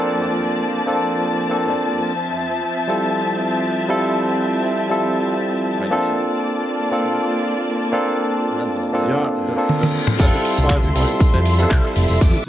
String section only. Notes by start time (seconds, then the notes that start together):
Already playing: F3 A#3 D5 A5
2.13 C4 E5
6.16 A#3 F4 D5
10.19 A4 E5 C6
12.21 D6